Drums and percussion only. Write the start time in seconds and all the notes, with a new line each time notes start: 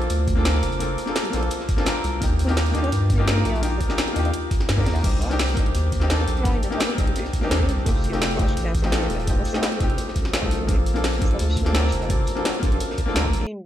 0.02 closed hi-hat
0.10 closed hi-hat
0.27 kick, closed hi-hat
0.45 snare, closed hi-hat
0.55 snare
0.63 snare, closed hi-hat
0.72 closed hi-hat
0.80 closed hi-hat
0.98 closed hi-hat
1.07 snare
1.15 snare, closed hi-hat
1.25 snare, closed hi-hat
1.33 snare, closed hi-hat
1.43 closed hi-hat
1.51 closed hi-hat
1.60 snare
1.69 kick, closed hi-hat
1.78 snare
1.86 snare, closed hi-hat
1.96 snare
2.04 closed hi-hat
2.22 kick, closed hi-hat
2.39 closed hi-hat
2.49 snare, closed hi-hat
2.57 snare, closed hi-hat, open hi-hat
2.66 snare, closed hi-hat
2.74 closed hi-hat
2.84 closed hi-hat
2.92 closed hi-hat
3.10 kick, closed hi-hat
3.28 snare, closed hi-hat
3.37 snare
3.45 snare, closed hi-hat
3.55 closed hi-hat
3.63 closed hi-hat
3.80 kick, closed hi-hat
3.90 snare
3.98 snare, closed hi-hat
4.07 snare, closed hi-hat
4.16 closed hi-hat
4.25 closed hi-hat
4.34 closed hi-hat
4.51 kick, closed hi-hat
4.60 snare
4.69 snare, closed hi-hat, open hi-hat
4.78 kick, snare
4.85 snare, closed hi-hat, open hi-hat
4.96 closed hi-hat
5.04 kick, closed hi-hat, crash
5.21 closed hi-hat
5.31 snare, closed hi-hat
5.39 snare, closed hi-hat, open hi-hat
5.48 snare, closed hi-hat
5.57 kick, closed hi-hat
5.66 closed hi-hat
5.75 closed hi-hat
5.92 kick, closed hi-hat
6.01 snare
6.10 snare, closed hi-hat
6.19 snare
6.28 closed hi-hat
6.37 closed hi-hat
6.45 kick, closed hi-hat
6.63 closed hi-hat
6.72 snare
6.80 snare, closed hi-hat
6.90 snare, closed hi-hat
6.98 kick, snare, closed hi-hat
7.07 closed hi-hat
7.16 closed hi-hat
7.25 snare
7.33 kick, closed hi-hat
7.42 snare
7.51 snare, closed hi-hat
7.60 kick, snare
7.69 closed hi-hat
7.86 kick, closed hi-hat
8.04 closed hi-hat
8.13 snare, closed hi-hat
8.22 snare, closed hi-hat, open hi-hat
8.31 snare, closed hi-hat
8.39 kick, closed hi-hat
8.49 closed hi-hat
8.57 closed hi-hat
8.75 kick, closed hi-hat
8.84 snare
8.92 snare, closed hi-hat
9.02 snare
9.10 closed hi-hat
9.19 closed hi-hat
9.27 kick, closed hi-hat
9.45 closed hi-hat
9.54 snare
9.63 snare, closed hi-hat
9.72 snare, closed hi-hat
9.80 kick, snare, closed hi-hat
9.90 closed hi-hat
9.98 closed hi-hat
10.08 snare
10.16 kick, closed hi-hat
10.25 snare
10.33 snare, closed hi-hat
10.43 kick, snare
10.51 closed hi-hat
10.68 kick, closed hi-hat
10.86 closed hi-hat
10.96 snare, closed hi-hat
11.04 snare, closed hi-hat, open hi-hat
11.13 snare, closed hi-hat
11.22 kick, closed hi-hat
11.31 closed hi-hat
11.39 closed hi-hat
11.57 kick, closed hi-hat
11.66 snare
11.75 snare, closed hi-hat
11.84 snare
11.92 closed hi-hat
12.02 closed hi-hat
12.10 kick, closed hi-hat
12.27 closed hi-hat
12.37 snare
12.45 snare, closed hi-hat
12.54 snare, closed hi-hat
12.63 kick, snare, closed hi-hat
12.72 closed hi-hat
12.80 closed hi-hat
12.90 snare
12.98 kick, closed hi-hat
13.08 snare
13.16 snare, closed hi-hat
13.25 kick, snare
13.33 closed hi-hat